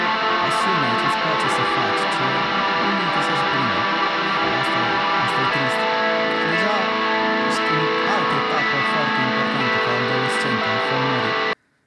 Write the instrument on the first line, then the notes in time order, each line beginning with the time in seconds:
distorted electric guitar
0.06 F3 A3
0.14 F3 A3
0.23 F3 A3
0.29 F3 A3
0.36 F3 A3
0.45 F3 A3
0.52 F3 A3
0.60 F3 A3
0.67 F3 A3
0.75 F3 A3
0.83 F3 A3
0.91 F3 A3
0.97 F3 A3
1.05 F3 A3
1.13 F3 A3
1.21 F3 A3
1.28 F3 A3
1.36 F3 A3
1.44 E3 G3
1.52 E3 G3
1.58 E3 G3
1.66 E3 G3
1.75 E3 G3
1.82 E3 G3
1.91 E3 G3
1.97 E3 G3
2.06 E3 G3
2.13 E3 G3
2.22 E3 G3
2.29 E3 G3
2.37 E3 G3
2.44 E3 G3
2.52 E3 G3
2.60 E3 G3
2.67 E3 G3
2.75 E3 G3
2.83 E3 G3
2.92 E3 G3
2.98 E3 G3
3.07 E3 G3
3.14 E3 G3
3.23 E3 G3
3.30 E3 G3
3.37 E3 G3
3.46 E3 G3
3.53 E3 G3
3.62 E3 G3
3.69 E3 G3
3.77 E3 G3
3.83 E3 G3
3.92 E3 G3
3.99 E3 G3
4.07 E3 G3
4.15 E3 G3
4.22 E3 G3
4.30 E3 G3
4.37 E3 G3
4.45 E3 G3
4.52 E3 G3
4.60 E3 G3
4.67 E3 G3
4.74 E3 G3
4.83 E3 G3
4.90 E3 G3
4.98 E3 G3
5.05 E3 G3
5.13 E3 G3
5.21 E3 G3
5.29 E3 G3
5.36 E3 G3
5.44 E3 G3
5.50 A3 B3 E4 A4 E5
6.52 A3 B3 E4 A4 E5
7.54 A3 B3 E4 A4 E5
8.58 A3 B3 E4 A4 E5
9.59 A3 G4 B4 E5
10.61 A3 G4 B4 E5